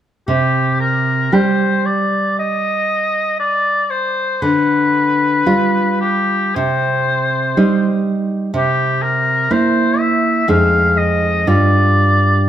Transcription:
0, 0, Header, 1, 3, 480
1, 0, Start_track
1, 0, Key_signature, -3, "minor"
1, 0, Tempo, 1047120
1, 125, Time_signature, 4, 2, 24, 8
1, 1084, Tempo, 1022147
1, 2044, Tempo, 1075269
1, 3004, Tempo, 1013514
1, 3484, Tempo, 975610
1, 5404, Tempo, 1056338
1, 5862, End_track
2, 0, Start_track
2, 0, Title_t, "Oboe"
2, 0, Program_c, 0, 68
2, 127, Note_on_c, 0, 67, 49
2, 350, Note_off_c, 0, 67, 0
2, 368, Note_on_c, 0, 70, 47
2, 610, Note_on_c, 0, 72, 44
2, 617, Note_off_c, 0, 70, 0
2, 852, Note_on_c, 0, 74, 50
2, 859, Note_off_c, 0, 72, 0
2, 1089, Note_off_c, 0, 74, 0
2, 1095, Note_on_c, 0, 75, 57
2, 1559, Note_off_c, 0, 75, 0
2, 1569, Note_on_c, 0, 74, 60
2, 1807, Note_on_c, 0, 72, 58
2, 1814, Note_off_c, 0, 74, 0
2, 2046, Note_on_c, 0, 71, 61
2, 2053, Note_off_c, 0, 72, 0
2, 2754, Note_off_c, 0, 71, 0
2, 2757, Note_on_c, 0, 67, 52
2, 3001, Note_on_c, 0, 72, 60
2, 3008, Note_off_c, 0, 67, 0
2, 3722, Note_off_c, 0, 72, 0
2, 3974, Note_on_c, 0, 67, 60
2, 4199, Note_on_c, 0, 70, 60
2, 4206, Note_off_c, 0, 67, 0
2, 4439, Note_on_c, 0, 72, 64
2, 4446, Note_off_c, 0, 70, 0
2, 4674, Note_on_c, 0, 76, 60
2, 4681, Note_off_c, 0, 72, 0
2, 4915, Note_on_c, 0, 77, 67
2, 4923, Note_off_c, 0, 76, 0
2, 5156, Note_on_c, 0, 75, 56
2, 5164, Note_off_c, 0, 77, 0
2, 5406, Note_on_c, 0, 74, 61
2, 5413, Note_off_c, 0, 75, 0
2, 5862, Note_off_c, 0, 74, 0
2, 5862, End_track
3, 0, Start_track
3, 0, Title_t, "Nylon-string guitar"
3, 0, Program_c, 1, 24
3, 128, Note_on_c, 1, 48, 39
3, 591, Note_off_c, 1, 48, 0
3, 607, Note_on_c, 1, 55, 29
3, 609, Note_on_c, 1, 67, 32
3, 2028, Note_off_c, 1, 55, 0
3, 2029, Note_off_c, 1, 67, 0
3, 2049, Note_on_c, 1, 50, 45
3, 2502, Note_off_c, 1, 50, 0
3, 2514, Note_on_c, 1, 55, 32
3, 2516, Note_on_c, 1, 65, 37
3, 2987, Note_off_c, 1, 55, 0
3, 2988, Note_off_c, 1, 65, 0
3, 3005, Note_on_c, 1, 48, 50
3, 3470, Note_off_c, 1, 48, 0
3, 3483, Note_on_c, 1, 55, 36
3, 3485, Note_on_c, 1, 63, 39
3, 3940, Note_off_c, 1, 55, 0
3, 3941, Note_off_c, 1, 63, 0
3, 3958, Note_on_c, 1, 48, 52
3, 4420, Note_off_c, 1, 48, 0
3, 4434, Note_on_c, 1, 58, 37
3, 4436, Note_on_c, 1, 64, 41
3, 4896, Note_off_c, 1, 58, 0
3, 4896, Note_off_c, 1, 64, 0
3, 4914, Note_on_c, 1, 41, 47
3, 4917, Note_on_c, 1, 56, 36
3, 4918, Note_on_c, 1, 63, 34
3, 5385, Note_off_c, 1, 56, 0
3, 5386, Note_off_c, 1, 63, 0
3, 5389, Note_off_c, 1, 41, 0
3, 5402, Note_on_c, 1, 55, 34
3, 5403, Note_on_c, 1, 43, 43
3, 5405, Note_on_c, 1, 65, 34
3, 5862, Note_off_c, 1, 43, 0
3, 5862, Note_off_c, 1, 55, 0
3, 5862, Note_off_c, 1, 65, 0
3, 5862, End_track
0, 0, End_of_file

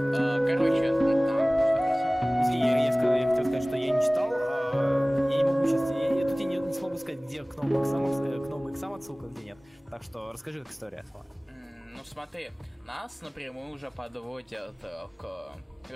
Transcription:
0, 0, Header, 1, 3, 480
1, 0, Start_track
1, 0, Key_signature, 4, "minor"
1, 0, Tempo, 815217
1, 1304, Time_signature, 3, 2, 24, 8
1, 2275, Tempo, 883652
1, 3235, Tempo, 960000
1, 3715, Tempo, 1032702
1, 4195, Tempo, 1075269
1, 6529, End_track
2, 0, Start_track
2, 0, Title_t, "Bansuri"
2, 0, Program_c, 0, 73
2, 0, Note_on_c, 0, 71, 66
2, 344, Note_on_c, 0, 73, 80
2, 352, Note_off_c, 0, 71, 0
2, 819, Note_on_c, 0, 76, 78
2, 828, Note_off_c, 0, 73, 0
2, 1054, Note_on_c, 0, 78, 93
2, 1063, Note_off_c, 0, 76, 0
2, 1537, Note_on_c, 0, 76, 80
2, 1546, Note_off_c, 0, 78, 0
2, 2024, Note_off_c, 0, 76, 0
2, 2277, Note_on_c, 0, 75, 70
2, 2491, Note_off_c, 0, 75, 0
2, 2509, Note_on_c, 0, 71, 69
2, 2742, Note_on_c, 0, 73, 69
2, 2750, Note_off_c, 0, 71, 0
2, 3714, Note_off_c, 0, 73, 0
2, 6529, End_track
3, 0, Start_track
3, 0, Title_t, "Handpan"
3, 0, Program_c, 1, 114
3, 0, Note_on_c, 1, 49, 83
3, 112, Note_on_c, 1, 61, 64
3, 351, Note_off_c, 1, 61, 0
3, 353, Note_on_c, 1, 64, 63
3, 590, Note_on_c, 1, 61, 63
3, 591, Note_off_c, 1, 64, 0
3, 654, Note_off_c, 1, 49, 0
3, 1066, Note_off_c, 1, 61, 0
3, 1306, Note_on_c, 1, 47, 92
3, 1548, Note_on_c, 1, 59, 64
3, 1786, Note_off_c, 1, 59, 0
3, 1786, Note_on_c, 1, 66, 61
3, 2028, Note_off_c, 1, 66, 0
3, 2032, Note_on_c, 1, 61, 55
3, 2097, Note_off_c, 1, 47, 0
3, 2508, Note_off_c, 1, 61, 0
3, 2744, Note_on_c, 1, 49, 79
3, 2989, Note_on_c, 1, 61, 57
3, 3236, Note_off_c, 1, 61, 0
3, 3240, Note_on_c, 1, 64, 60
3, 3472, Note_on_c, 1, 61, 52
3, 3473, Note_off_c, 1, 64, 0
3, 3544, Note_off_c, 1, 49, 0
3, 3950, Note_off_c, 1, 61, 0
3, 4193, Note_on_c, 1, 49, 68
3, 4195, Note_on_c, 1, 61, 49
3, 4214, Note_on_c, 1, 64, 50
3, 4232, Note_on_c, 1, 68, 50
3, 4249, Note_on_c, 1, 73, 48
3, 5757, Note_off_c, 1, 49, 0
3, 5759, Note_off_c, 1, 61, 0
3, 5778, Note_off_c, 1, 64, 0
3, 5796, Note_off_c, 1, 68, 0
3, 5812, Note_off_c, 1, 73, 0
3, 6529, End_track
0, 0, End_of_file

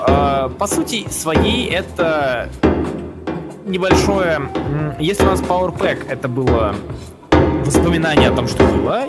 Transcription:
0, 0, Header, 1, 2, 480
1, 0, Start_track
1, 0, Tempo, 425834
1, 80, Time_signature, 6, 3, 24, 8
1, 10035, End_track
2, 0, Start_track
2, 0, Title_t, "Frame drum"
2, 84, Note_on_c, 9, 64, 70
2, 197, Note_off_c, 9, 64, 0
2, 573, Note_on_c, 9, 64, 25
2, 685, Note_off_c, 9, 64, 0
2, 804, Note_on_c, 9, 64, 55
2, 917, Note_off_c, 9, 64, 0
2, 1289, Note_on_c, 9, 64, 25
2, 1402, Note_off_c, 9, 64, 0
2, 1521, Note_on_c, 9, 64, 77
2, 1634, Note_off_c, 9, 64, 0
2, 1771, Note_on_c, 9, 64, 26
2, 1884, Note_off_c, 9, 64, 0
2, 2247, Note_on_c, 9, 64, 55
2, 2360, Note_off_c, 9, 64, 0
2, 2729, Note_on_c, 9, 64, 25
2, 2842, Note_off_c, 9, 64, 0
2, 2967, Note_on_c, 9, 64, 72
2, 3080, Note_off_c, 9, 64, 0
2, 3212, Note_on_c, 9, 64, 30
2, 3324, Note_off_c, 9, 64, 0
2, 3688, Note_on_c, 9, 64, 53
2, 3801, Note_off_c, 9, 64, 0
2, 4166, Note_on_c, 9, 64, 29
2, 4279, Note_off_c, 9, 64, 0
2, 4402, Note_on_c, 9, 64, 86
2, 4515, Note_off_c, 9, 64, 0
2, 4654, Note_on_c, 9, 64, 30
2, 4766, Note_off_c, 9, 64, 0
2, 5131, Note_on_c, 9, 64, 61
2, 5244, Note_off_c, 9, 64, 0
2, 5618, Note_on_c, 9, 64, 26
2, 5730, Note_off_c, 9, 64, 0
2, 5856, Note_on_c, 9, 64, 75
2, 5969, Note_off_c, 9, 64, 0
2, 6573, Note_on_c, 9, 64, 52
2, 6686, Note_off_c, 9, 64, 0
2, 7295, Note_on_c, 9, 64, 71
2, 7408, Note_off_c, 9, 64, 0
2, 7540, Note_on_c, 9, 64, 31
2, 7652, Note_off_c, 9, 64, 0
2, 8252, Note_on_c, 9, 64, 97
2, 8365, Note_off_c, 9, 64, 0
2, 8495, Note_on_c, 9, 64, 27
2, 8607, Note_off_c, 9, 64, 0
2, 8729, Note_on_c, 9, 64, 72
2, 8842, Note_off_c, 9, 64, 0
2, 8974, Note_on_c, 9, 64, 27
2, 9087, Note_off_c, 9, 64, 0
2, 9207, Note_on_c, 9, 64, 85
2, 9320, Note_off_c, 9, 64, 0
2, 9690, Note_on_c, 9, 64, 84
2, 9803, Note_off_c, 9, 64, 0
2, 9930, Note_on_c, 9, 64, 26
2, 10035, Note_off_c, 9, 64, 0
2, 10035, End_track
0, 0, End_of_file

